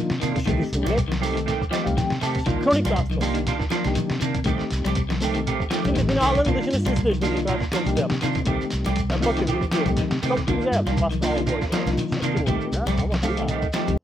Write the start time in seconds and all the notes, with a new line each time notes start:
Already playing: D#3 A#3 D4 D#4 F4
0.10 C3, snare, shekere
0.20 C3 D#3 A#3 D4 F4, closed hi-hat, low conga, shekere
0.36 kick, closed hi-hat, shekere
0.46 C2 D#3 A3 C4 D#4 G4, muted clean electric guitar stroke, kick, closed hi-hat, high conga, shekere
0.63 shekere
0.73 C2, closed hi-hat, shekere
0.83 C2 G3 A3 C4 G4, snare, closed hi-hat, high conga
0.88 shekere
0.98 kick, closed hi-hat, high conga, shekere
1.08 D#3, snare, high conga
1.12 shekere
1.21 D#3 A3 C4 D#4 G4 A4, open hi-hat, low conga, shekere
1.34 D#3, closed hi-hat
1.38 shekere
1.46 D#3 A3 C4 G4, snare, closed hi-hat, high conga, shekere
1.62 kick, shekere
1.70 D#3 F3 A3 C4 G4 D#5, snare, closed hi-hat, high conga, shekere
1.83 C2 A3 C4 D#4 G4 F5, kick, closed hi-hat, low conga, shekere
1.97 D#3 G5, kick, snare, closed hi-hat, high conga, shekere
2.10 C3, snare, shekere
2.21 C3 D#3 A3 C4 G4 A5, muted clean electric guitar stroke, snare, open hi-hat, low conga, shekere
2.35 kick, closed hi-hat, shekere
2.46 C2 D#3 A#3 D4 D#4 F4, kick, closed hi-hat, high conga, shekere
2.61 muted fingered electric bass stroke, shekere
2.71 G2, closed hi-hat, shekere
2.85 C2 G3 A#3 D4 F4, closed hi-hat, high conga, shekere
2.96 kick, closed hi-hat, high conga, shekere
3.10 D#3, high conga, shekere
3.21 D#3 A#3 D4 D#4 F4 G4, open hi-hat, low conga, shekere
3.35 D#3, closed hi-hat, shekere
3.45 D#3 A#3 D4 F4, snare, closed hi-hat, high conga, shekere
3.60 kick, snare, shekere
3.70 D#3 F3 A#3 D4 F4, snare, closed hi-hat, high conga, shekere
3.84 C2 A#3 D4 D#4 G4, snare, closed hi-hat, low conga, shekere
3.95 D#3, closed hi-hat, high conga, shekere
4.10 C3, snare, shekere
4.20 C3 D#3 A#3 D4, closed hi-hat, low conga, shekere
4.35 kick, closed hi-hat, shekere
4.44 C2 D#3 A3 C4 D#4 G4, kick, closed hi-hat, high conga, shekere
4.58 muted fingered electric bass stroke, snare, shekere
4.71 C2, snare, closed hi-hat, shekere
4.85 C2 G3 A3 C4 G4, snare, closed hi-hat, high conga, shekere
4.95 kick, closed hi-hat, high conga, shekere
5.09 D#3, snare, high conga, shekere
5.20 D#3 A3 C4 D#4 G4 A4, open hi-hat, high conga, low conga, shekere
5.34 D#3, closed hi-hat, shekere
5.47 D#3 A3 C4 G4, closed hi-hat, high conga, shekere
5.60 kick, shekere
5.70 D#3 F3 A3 C4 G4, snare, closed hi-hat, high conga, shekere
5.84 C2 A3 C4 D#4 G4, kick, closed hi-hat, high conga, low conga, shekere
5.95 A1 D#3, kick, snare, closed hi-hat, high conga, shekere
6.09 snare, shekere
6.20 C2 D#3 A3 C4 G4, snare, open hi-hat, low conga, shekere
6.35 kick, closed hi-hat, shekere
6.45 C2 D#3 A#3 D4 D#4 F4, kick, closed hi-hat, high conga, shekere
6.62 shekere
6.71 G2, closed hi-hat, shekere
6.85 C2 G3 A#3 D4 F4, closed hi-hat, high conga, shekere
6.96 kick, closed hi-hat, high conga, shekere
7.10 D#3, high conga, shekere
7.21 D#3 A#3 D4 D#4 F4, open hi-hat, low conga, shekere
7.36 D#3, closed hi-hat, shekere
7.47 D#3 A#3 D4 F4, closed hi-hat, high conga, shekere
7.60 kick, snare, shekere
7.72 D#3 F3 A#3 D4 F4, snare, closed hi-hat, high conga, shekere
7.85 C2 A#3 D4 D#4 G4, closed hi-hat, shekere
7.96 D#3, closed hi-hat, high conga, shekere
8.10 C3, snare, shekere
8.21 C3 D#3 A#3 D4 F4, snare, closed hi-hat, low conga, shekere
8.35 kick, closed hi-hat, shekere
8.45 C2 D#3 A3 C4 D#4 G4, kick, closed hi-hat, shekere
8.61 shekere
8.70 C2, snare, closed hi-hat, shekere
8.85 C2 G3 A3 C4 G4, snare, closed hi-hat, high conga, shekere
8.96 kick, closed hi-hat, high conga, shekere
9.10 D#3, snare, high conga, shekere
9.20 D#3 A3 C4 D#4 F4 G4, open hi-hat, high conga, low conga, shekere
9.37 D#3, snare, closed hi-hat, shekere
9.47 D#3 A3 C4 G4, closed hi-hat, high conga, shekere
9.61 kick, shekere
9.71 D#3 F3 A3 C4 G4, snare, closed hi-hat, high conga, shekere
9.86 C2 A3 C4 D#4 G4, kick, closed hi-hat, high conga, shekere
9.97 D#3, kick, snare, closed hi-hat, high conga, shekere
10.11 C3, snare, shekere
10.22 C3 D#3 A3 C4 G4, open hi-hat, low conga, shekere
10.37 kick, snare, closed hi-hat, shekere
10.47 C2 D#3 A#3 D4 D#4 F4, kick, closed hi-hat, high conga, shekere
10.62 muted fingered electric bass stroke, shekere
10.72 G2, closed hi-hat, shekere
10.86 C2 G3 A#3 D4 F4, snare, closed hi-hat, high conga, shekere
10.97 kick, closed hi-hat, high conga, shekere
11.11 D#3, high conga, shekere
11.21 D#3 A#3 D4 D#4 F4, open hi-hat, low conga, shekere
11.36 D#3, closed hi-hat, shekere
11.46 D#3 A#3 D4 F4, closed hi-hat, high conga, shekere
11.61 kick, snare, shekere
11.72 D#3 F3 A#3 D4 F4, snare, closed hi-hat, high conga, shekere
11.86 C2 A#3 D4 D#4 F4, snare, closed hi-hat, high conga, low conga, shekere
11.98 D#3, closed hi-hat, high conga, shekere
12.12 C3, snare, shekere
12.22 C3 D#3 A#3 D4 F4, closed hi-hat, low conga, shekere
12.36 kick, closed hi-hat, shekere
12.47 C2 D#3 A3 C4 D#4 G4, kick, closed hi-hat, high conga, shekere
12.61 shekere
12.72 C2, closed hi-hat, shekere
12.86 C2 G3 A3 C4 G4, snare, closed hi-hat, high conga, shekere
12.97 kick, closed hi-hat, high conga, shekere
13.12 muted clean electric guitar stroke, snare, high conga, shekere
13.22 D#3 A3 C4 D#4 G4 A4 F5, open hi-hat, high conga, low conga, shekere
13.37 D#3, closed hi-hat, shekere
13.48 D#3 A3 C4 G4 D#5, closed hi-hat, high conga, shekere
13.62 kick, shekere
13.73 D#3 F3 A3 C4 G4, snare, closed hi-hat, high conga, shekere
13.86 C2 A3 C4 D#4 G4, kick, closed hi-hat, high conga, low conga, shekere